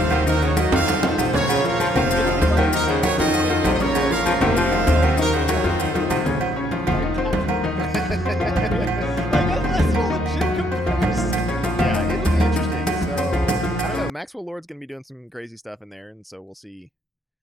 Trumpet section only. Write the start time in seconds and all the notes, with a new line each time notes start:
Already playing: A4 C5 F5
0.28 D#4 F#4 A#4
0.43 C#5
0.58 D#5
0.74 A4 C5 F5
1.35 F4 A#4 C#5
1.66 A#4 C#5 F5
1.96 A4 C5 F5
2.73 D#4 F#4 A#4
2.88 C5
3.05 C#5
3.20 A4 C5 D#5
3.74 D#5
3.81 F4 A#4 C#5
4.12 A#4 C#5 F5
4.43 A4 C5 F5
5.20 D#4 F#4 A#4
5.34 C5
5.49 C#5
5.65 D#4 A4 C5